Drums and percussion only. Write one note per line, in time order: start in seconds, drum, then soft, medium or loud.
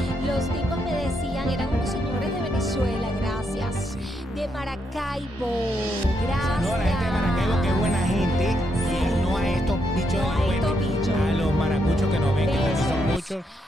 0.36 taiko medium
0.64 taiko medium
1.04 taiko medium
1.72 taiko medium
2.52 taiko medium
2.79 taiko medium
3.20 taiko medium
6.04 taiko medium
6.31 taiko low-mid medium
6.58 taiko low-mid medium
6.85 taiko medium
7.12 taiko medium
7.26 taiko low-mid soft
7.39 taiko low-mid medium
7.52 taiko medium
7.79 taiko low-mid soft
8.06 taiko low-mid medium
8.19 taiko medium
8.46 taiko low-mid medium
8.73 taiko low-mid medium
9.00 taiko medium
9.27 taiko medium
9.41 taiko low-mid medium
9.54 taiko low-mid medium
9.68 taiko medium
9.95 taiko low-mid soft
10.22 taiko low-mid medium
10.36 taiko medium
10.62 taiko low-mid medium
10.89 taiko low-mid medium
11.16 taiko medium
11.44 taiko medium
11.58 taiko low-mid medium
11.71 taiko low-mid medium
11.85 taiko medium
12.12 taiko low-mid medium
12.39 taiko low-mid medium
12.53 taiko loud
12.80 taiko low-mid medium
13.06 taiko low-mid medium